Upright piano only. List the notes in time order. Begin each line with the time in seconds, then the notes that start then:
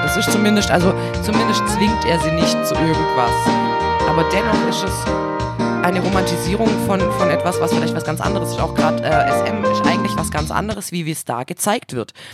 Already playing: F3 D4 C5
0.27 F3 D4 A#4
0.80 F3 D4 A#4
1.33 F3 D4 A#4
1.87 G3 D#4 A#4
2.40 G3 D#4 C5
2.93 G3 D#4 G4
3.45 G3 D#4 G4
3.99 D#3 G3 C5
4.52 G3 D#4 A#4
5.06 G3 D#4 C5
5.59 G3 D#4 F4
6.12 F3 A#3 D4
6.66 A#4
7.00 C5
7.20 D5
7.54 A#4
8.24 F3 A#3 D4
8.78 D5
9.11 F5
9.29 F3 A#3 D4 D5
9.63 C5